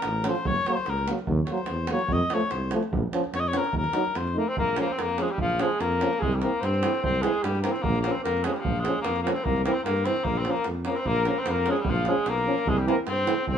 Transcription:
Already playing: A#4
0.02 A1, davul high
0.24 F3 C#4, davul high
0.28 C5
0.35 davul high
0.45 F#1 C#5, davul low
0.56 davul high
0.66 F#3 A#3 C5, davul high
0.77 davul high
0.86 C#2 A#4, davul high
0.98 davul high
1.07 F#3 A#3, davul high
1.19 davul high
1.27 D#2, davul low
1.45 C#5, davul high
1.49 F#3 A#3 C5
1.58 davul high
1.66 E2, davul high
1.87 A#3, davul high
1.92 F#3 C#5
1.99 davul high
2.08 F2, davul low
2.13 D#5
2.30 F3 A3 C#5, davul high
2.41 davul high
2.51 C2 C5, davul high
2.71 F3 A3, davul high
2.83 davul high
2.92 A#1, davul low
3.13 F3 C#4, davul high
3.24 davul high
3.33 F2 C#5, davul high
3.40 D#5
3.48 C#5
3.53 F3 C#4, davul high
3.58 A#4
3.64 davul high
3.73 D#2, davul low
3.77 A#4
3.84 davul high
3.93 F#3 D#4, davul high
4.04 davul high
4.15 F2 C5, davul high
4.27 davul high
4.34 A3 A#3 D#4 A#4
4.49 C4 C5
4.56 A#1 A#3 A#4, davul low
4.66 davul high
4.76 F3 C#4 A#4, davul high
4.81 A#3
4.88 C5
4.93 C4
4.98 F2 A#4, davul high
5.03 A#3
5.09 davul high
5.18 F3 C#4 G#4, davul high
5.22 G#3
5.28 G3 G4, davul high
5.38 A#1 F3 F4, davul low
5.50 davul high
5.58 F3 G#3 C#4 G#4, davul high
5.80 F2 A#3 A#4, davul high
5.92 davul high
6.01 F3 C#4, davul high
6.13 davul high
6.20 C2 G#3 G#4, davul low
6.32 G3 G4, davul high
6.40 E3 A#3 C4 A#4, davul high
6.61 G2 C5, davul high
6.65 C4
6.74 davul high
6.83 E3 C4, davul high
6.94 davul high
7.02 C2 C4 C5, davul low
7.15 davul high
7.22 E3 G#3 C4 G#4, davul high
7.34 davul high
7.43 G2 G3 G4, davul high
7.55 davul high
7.62 A#3 C4 A#4, davul high
7.66 E3
7.72 C4 C5, davul high
7.83 A#1 A#3 A#4, davul low
7.95 davul high
8.01 A#3 A#4, davul high
8.06 F3 C#4
8.12 C4 C5
8.24 F2 A#3 A#4, davul high
8.37 davul high
8.43 F3 G#3 C#4 G#4, davul high
8.53 G3 G4, davul high
8.60 F3
8.65 A#1 F4, davul low
8.76 G#3, davul high
8.85 F3 C#4 G#4, davul high
9.01 F2 A#3 A#4, davul high
9.16 davul high
9.23 F3 A#3 A#4
9.27 C#4, davul high
9.33 C4 C5, davul high
9.44 C2 A#3 A#4, davul low
9.57 davul high
9.64 E3 A#3 C4 A#4, davul high
9.73 C4 C5
9.84 G2 A#3 A#4, davul high
9.97 davul high
10.05 E3 C4 C5, davul high
10.16 davul high
10.24 A#1 A#3 A#4, davul low
10.36 C4, davul high
10.42 C#4 C5, davul high
10.48 F3 A#3
10.54 A#4, davul high
10.64 F2, davul high
10.85 F3 A#3 C#4, davul high
10.89 A#4
10.96 C4 C5, davul high
11.05 A#1 A#3 A#4, davul low
11.16 davul high
11.25 F3 A#3 C#4 A#4, davul high
11.39 C4 C5
11.46 F2 A#3, davul high
11.51 A#4
11.56 davul high
11.66 F3 C#4, davul high
11.70 G#3 G#4
11.76 G3 G#3 G#4, davul high
11.85 A#1, davul low
11.89 F3 F4
11.95 davul high
12.05 F3 G#3 C#4, davul high
12.10 G#4
12.26 B1 A#3, davul high
12.30 A#4
12.38 davul high
12.46 F3 C#4
12.58 davul high
12.66 C2 G#3 G#4, davul low
12.78 G3 G4, davul high
12.86 E3 A#3 C4, davul high
12.91 A#4
13.07 G2 C4, davul high
13.12 C5
13.17 davul high
13.26 E3 C4, davul high
13.38 davul high
13.47 C2 C4, davul low
13.52 C5

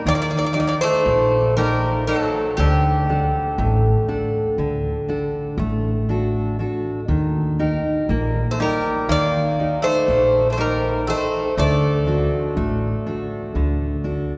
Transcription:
Already playing: D#4 G4 A#4
0.06 D#2 D#3 A#3 D5
0.14 A#3 D5
0.22 A#3 D5
0.30 A#3 D5
0.37 A#3 D5
0.44 A#3 D5
0.53 A#3 D#4 G4 D5
0.60 A#3 D5
0.67 A#3 D5
0.81 A3 C5
1.06 A#1 A#2
1.57 G3 A#3 D#4 A#4 G5
2.07 F#3 D#4 A#4
2.18 A4
2.57 D2 D3 G4
3.09 D4 A4 F#5
3.58 A1 A3
4.08 D4 A4 F#5
4.58 D2 D3
5.09 D4 A4 F#5
5.58 A1 A3
6.09 D4 F#4 A4
6.59 D4 F#4 A4
7.08 D#2 D#3
7.59 D#4 G4 A#4
8.09 A#1 A#3
8.51 A3 C5
8.59 G3 D#4 G4 A#4
9.09 D#2 D#3 A#3 D5
9.59 D#4 G4
9.82 A3 C5
10.08 A#1 A#2
10.50 A3 C5
10.58 G3 D#4 G4 A#4
11.07 A3 D#4 G4 C5
11.57 D2 D3 A3 D5
12.07 D4 F#4 A4
12.57 A1 A3
13.06 D4 F#4 A4
13.55 D2 D3
14.04 D4 F#4 A4

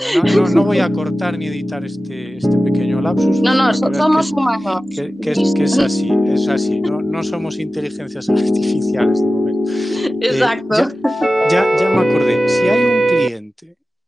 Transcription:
0.23 B2 F#3 A3 C#4 D#4 G#4
2.43 B2 F#3 A3 C#4 D#4 G#4
3.16 G3 B3 C#4 D#4 A#4
5.36 G3 C#4 D#4 F4 A#4
6.09 G#3 B3 D#4 F#4 G#4
8.28 G#3 B3 D#4 F#4 G#4
8.99 A3 C#4 E4 F#4 G#4
11.04 E5 A5
11.21 A4 C#5 F#5
11.41 B4 E5
11.59 F#4 B4
11.77 G#4 C#5
11.93 B2 A3 C#4 D#4 F#4 G#4 B4

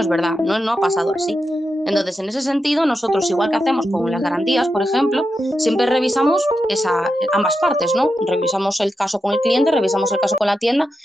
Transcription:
Already playing: E4
0.39 E4
0.77 G4
1.15 F4
1.29 D#4
1.93 D#4
3.08 G4
3.22 F4
3.45 D#4
3.61 E4
3.84 G3
3.99 A#3
4.22 D4
4.37 E4
4.61 F4
4.76 G4
5.01 G#4
5.14 A4
5.39 C4
5.52 D#4
5.75 G4
5.89 A4
6.13 A#4
6.26 D5
6.51 A#4
6.64 A4
6.89 A#4
7.05 C5
7.28 D5
7.43 D#5
7.67 D5
7.81 C5
8.04 A#4
8.19 A4
8.42 C5
9.33 C5
9.57 A4
9.72 A#4
9.95 B4
10.10 C5
10.34 D5

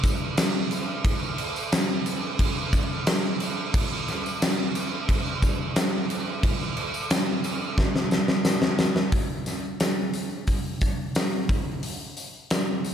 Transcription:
0.04 kick, tambourine, crash
0.37 snare, tambourine, crash
0.71 tambourine, crash
1.04 kick, tambourine, crash
1.23 tambourine
1.38 tambourine, crash
1.56 tambourine
1.72 snare, tambourine, crash
2.06 tambourine, crash
2.39 kick, crash
2.57 tambourine
2.73 kick, tambourine, crash
3.07 snare, tambourine, crash
3.40 tambourine, crash
3.74 kick, tambourine, crash
3.93 tambourine
4.08 snare, tambourine, crash
4.26 tambourine
4.42 snare, tambourine, crash
4.75 tambourine, crash
5.09 kick, crash
5.26 tambourine
5.42 kick, tambourine, crash
5.76 snare, tambourine, crash
6.10 tambourine, crash
6.43 kick, crash
6.60 tambourine
6.77 crash
6.94 tambourine
7.10 snare, tambourine, crash
7.44 tambourine, crash
7.61 tambourine
7.78 kick, snare, tambourine
7.96 snare
8.11 snare, tambourine
8.28 snare, tambourine
8.45 snare, tambourine
8.62 snare
8.78 snare, tambourine
8.96 snare, tambourine
9.12 kick, open hi-hat
9.46 snare, open hi-hat, tambourine
9.63 tambourine
9.80 snare, open hi-hat, tambourine
10.14 open hi-hat, tambourine
10.30 tambourine
10.47 kick, open hi-hat, tambourine
10.81 kick, open hi-hat, tambourine
11.15 snare, open hi-hat, tambourine
11.49 kick, open hi-hat
11.83 open hi-hat
12.17 open hi-hat, tambourine
12.35 tambourine
12.51 snare, open hi-hat, tambourine
12.85 open hi-hat, tambourine

